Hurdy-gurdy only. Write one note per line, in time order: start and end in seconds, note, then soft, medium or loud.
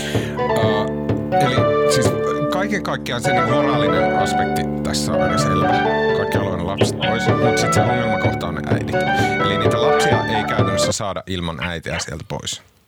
0.37 0.49 B5 loud
0.49 0.72 A5 medium
1.34 1.46 F#5 medium
1.46 1.58 E5 medium
1.56 1.91 D5 medium
1.91 2.05 C5 medium
2.05 2.39 D5 medium
3.25 3.38 F#5 loud
3.38 3.50 E5 medium
3.50 3.74 D5 medium
3.74 3.89 D5 medium
3.89 3.99 E5 medium
3.99 4.45 F#5 medium
5.19 5.29 F#5 medium
5.29 5.40 E5 medium
5.40 5.64 D5 medium
5.64 5.66 F#5 medium
5.64 5.74 F#5 medium
5.64 5.72 G5 medium
5.72 5.85 G5 medium
5.85 6.33 A5 medium
7.04 7.29 F#5 loud
7.29 7.45 D5 medium
7.45 7.63 F#5 loud
7.63 7.77 E5 medium
7.77 7.83 F#5 medium
7.83 7.89 E5 medium
7.89 8.23 F#5 medium
8.93 9.08 F#5 loud
9.07 9.24 G5 medium
9.23 9.40 F#5 medium
9.39 9.64 E5 medium
9.62 9.99 D5 medium
9.89 10.00 F#5 medium
10.00 10.13 G5 medium
10.13 10.36 A5 loud
10.34 10.48 F#5 medium
10.48 10.60 E5 medium
10.60 10.83 D5 medium
10.83 10.91 C5 medium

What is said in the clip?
Uh, eli siis kaiken kaikkiaan se niinku moraalinen aspekti tässä on aika selvä. Kaikki haluaa lapset pois, mutta sitten se ongelmakohta on ne äidit. Eli niitä lapsia ei käytännössä saada ilman äitiä sieltä pois.